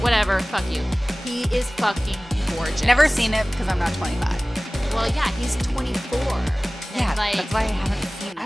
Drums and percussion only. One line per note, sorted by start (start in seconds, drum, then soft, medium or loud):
0.06 kick loud
0.06 closed hi-hat medium
0.06 ride medium
0.15 snare soft
0.23 closed hi-hat medium
0.23 ride medium
0.32 ride soft
0.40 snare loud
0.40 closed hi-hat medium
0.40 ride medium
0.49 snare soft
0.58 open hi-hat medium
0.58 ride medium
0.75 closed hi-hat medium
0.75 ride medium
0.92 kick loud
0.92 closed hi-hat medium
0.92 ride medium
1.01 snare soft
1.09 snare loud
1.09 closed hi-hat medium
1.09 ride medium
1.27 open hi-hat medium
1.27 ride medium
1.43 kick loud
1.43 closed hi-hat medium
1.43 ride medium
1.53 snare soft
1.53 closed hi-hat soft
1.62 closed hi-hat medium
1.62 ride medium
1.79 snare loud
1.79 closed hi-hat medium
1.79 ride loud
1.88 snare soft
1.88 ride soft
1.96 kick medium
1.96 open hi-hat medium
1.96 ride medium
2.05 closed hi-hat soft
2.13 closed hi-hat medium
2.13 ride medium
2.31 kick loud
2.31 closed hi-hat medium
2.31 open hi-hat medium
2.40 snare soft
2.48 snare loud
2.48 closed hi-hat medium
2.48 ride medium
2.57 closed hi-hat soft
2.57 ride soft
2.65 snare medium
2.65 open hi-hat medium
2.65 ride medium
2.83 kick loud
2.83 closed hi-hat medium
2.83 ride medium
2.92 snare soft
3.00 closed hi-hat medium
3.00 ride medium
3.10 ride soft
3.18 snare loud
3.18 closed hi-hat medium
3.18 ride loud
3.27 snare soft
3.35 open hi-hat medium
3.35 ride medium
3.53 closed hi-hat medium
3.53 ride medium
3.70 kick loud
3.70 closed hi-hat medium
3.70 ride medium
3.79 snare soft
3.87 snare loud
3.87 closed hi-hat medium
3.87 ride loud
4.05 open hi-hat medium
4.05 ride medium
4.22 kick loud
4.22 closed hi-hat medium
4.22 ride medium
4.31 snare soft
4.39 closed hi-hat medium
4.39 ride medium
4.56 snare loud
4.56 closed hi-hat medium
4.56 ride loud
4.66 snare soft
4.66 ride soft
4.74 kick medium
4.74 snare loud
4.74 open hi-hat medium
4.74 ride medium
4.83 snare loud
4.83 ride medium
4.91 snare loud
4.91 closed hi-hat medium
4.91 ride medium
5.00 snare medium
5.00 ride medium
5.05 snare medium
5.05 ride medium
5.09 kick loud
5.09 closed hi-hat medium
5.09 open hi-hat medium
5.18 snare soft
5.26 snare loud
5.26 closed hi-hat medium
5.26 ride loud
5.35 ride soft
5.43 snare medium
5.43 open hi-hat medium
5.43 ride medium
5.60 kick loud
5.60 closed hi-hat medium
5.60 ride medium
5.70 snare soft
5.78 closed hi-hat medium
5.78 ride medium
5.87 ride soft
5.95 snare loud
5.95 closed hi-hat medium
5.95 ride medium
6.04 snare soft
6.13 snare loud
6.13 open hi-hat medium
6.13 ride medium
6.21 snare loud
6.21 ride medium
6.30 closed hi-hat loud
6.30 ride medium
6.47 kick loud
6.47 closed hi-hat medium
6.47 ride medium
6.55 snare soft
6.64 snare loud
6.64 closed hi-hat loud
6.64 ride medium
6.82 open hi-hat medium
6.82 ride medium
6.98 kick loud
6.98 closed hi-hat loud
6.98 ride medium
7.08 snare soft
7.08 closed hi-hat soft
7.16 closed hi-hat medium
7.16 ride medium
7.34 snare loud
7.34 closed hi-hat loud
7.34 ride loud
7.43 snare soft
7.43 ride soft
7.51 kick medium
7.51 open hi-hat medium
7.51 ride medium
7.60 snare loud
7.60 closed hi-hat soft
7.60 ride medium
7.69 closed hi-hat medium
7.86 kick loud
7.86 closed hi-hat medium
7.86 open hi-hat medium
7.95 snare soft
8.03 snare loud
8.03 closed hi-hat loud
8.03 ride medium
8.12 closed hi-hat soft
8.12 ride soft
8.21 snare medium
8.21 open hi-hat medium
8.21 ride medium